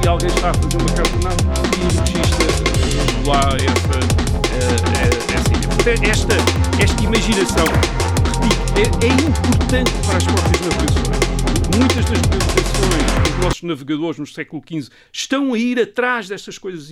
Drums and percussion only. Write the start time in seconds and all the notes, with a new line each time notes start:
0.03 kick, closed hi-hat
0.20 closed hi-hat
0.29 snare
0.37 snare, closed hi-hat
0.54 kick, closed hi-hat
0.62 closed hi-hat
0.71 closed hi-hat
0.79 snare, closed hi-hat
0.88 snare, closed hi-hat
0.96 closed hi-hat
1.05 snare, closed hi-hat
1.13 kick
1.22 closed hi-hat
1.30 snare
1.39 kick, closed hi-hat
1.56 closed hi-hat, open hi-hat
1.64 snare
1.73 snare, closed hi-hat
1.81 snare
1.90 kick, closed hi-hat, open hi-hat
1.98 kick, closed hi-hat
2.06 closed hi-hat
2.15 snare, closed hi-hat
2.23 kick, snare, closed hi-hat
2.32 snare, closed hi-hat
2.40 snare, closed hi-hat
2.49 kick, snare, closed hi-hat
2.53 snare, closed hi-hat
2.57 closed hi-hat
2.66 snare
2.74 kick, closed hi-hat, crash
2.83 snare
2.91 closed hi-hat
3.00 snare
3.08 snare, closed hi-hat
3.25 closed hi-hat
3.34 snare, closed hi-hat
3.42 kick, closed hi-hat
3.51 closed hi-hat
3.59 snare, closed hi-hat
3.68 snare
3.76 snare, closed hi-hat
3.85 kick
3.93 closed hi-hat
4.02 snare, closed hi-hat
4.10 kick, closed hi-hat
4.18 snare
4.27 kick, closed hi-hat, open hi-hat
4.44 snare, closed hi-hat
4.52 snare, closed hi-hat
4.61 closed hi-hat, open hi-hat
4.69 snare, closed hi-hat
4.78 closed hi-hat
4.86 snare, closed hi-hat
4.95 snare, closed hi-hat
5.03 kick, snare
5.12 snare, closed hi-hat
5.20 snare, closed hi-hat
5.29 snare, closed hi-hat
5.37 snare, closed hi-hat
5.46 kick, closed hi-hat
5.54 snare
5.63 closed hi-hat
5.71 snare
5.79 snare, closed hi-hat
5.96 closed hi-hat
6.05 snare, closed hi-hat
6.13 kick, closed hi-hat
6.22 closed hi-hat
6.30 snare, closed hi-hat
6.39 snare, closed hi-hat
6.47 snare, closed hi-hat
6.56 kick
6.64 closed hi-hat
6.73 snare, closed hi-hat
6.81 kick, closed hi-hat
6.90 snare
6.98 kick, closed hi-hat, open hi-hat
7.15 snare, closed hi-hat
7.24 snare, closed hi-hat
7.32 snare, closed hi-hat, open hi-hat
7.41 snare, closed hi-hat
7.49 closed hi-hat
7.57 snare, closed hi-hat
7.66 closed hi-hat
7.74 kick, closed hi-hat
7.83 snare, closed hi-hat
8.00 snare, closed hi-hat
8.08 closed hi-hat
8.17 kick, closed hi-hat
8.25 snare
8.34 closed hi-hat
8.42 snare
8.51 snare, closed hi-hat
8.68 closed hi-hat
8.76 snare, closed hi-hat
8.85 kick, closed hi-hat
8.93 closed hi-hat
9.01 snare, closed hi-hat
9.10 snare
9.18 snare, closed hi-hat
9.27 kick
9.35 closed hi-hat
9.44 snare, closed hi-hat
9.52 kick, closed hi-hat
9.61 snare
9.69 kick, closed hi-hat, open hi-hat
9.86 snare, closed hi-hat
9.95 snare, closed hi-hat
10.03 closed hi-hat, open hi-hat
10.12 snare, closed hi-hat
10.20 closed hi-hat
10.29 snare, closed hi-hat
10.37 snare, closed hi-hat
10.46 kick, snare
10.54 snare, closed hi-hat
10.62 snare, closed hi-hat
10.71 snare, closed hi-hat
10.79 snare, closed hi-hat
10.88 kick, closed hi-hat
10.96 snare
11.05 closed hi-hat
11.13 snare
11.22 snare, closed hi-hat
11.39 closed hi-hat
11.47 snare, closed hi-hat
11.56 kick, closed hi-hat
11.64 closed hi-hat
11.73 snare, closed hi-hat
11.81 snare
11.90 snare, closed hi-hat
11.98 kick
12.07 closed hi-hat
12.15 snare, closed hi-hat
12.23 kick, closed hi-hat
12.32 snare
12.40 kick, snare, closed hi-hat
12.49 snare, closed hi-hat
12.57 snare, closed hi-hat
12.66 snare, closed hi-hat
12.74 snare, closed hi-hat, open hi-hat
12.83 snare, closed hi-hat
12.91 snare, closed hi-hat
13.00 snare, closed hi-hat
13.08 snare, closed hi-hat
13.17 kick
13.25 snare, closed hi-hat
13.42 snare, closed hi-hat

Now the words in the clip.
e alguém está a fazer uma carta náutica e registra eh, lá essa, eh, essa ilha. Portanto, é esta, esta imaginação repito, é, é, importante para as próprias navegações. Muitas das navegações dos nossos navegadores no século XV estão a ir atrás destas coisas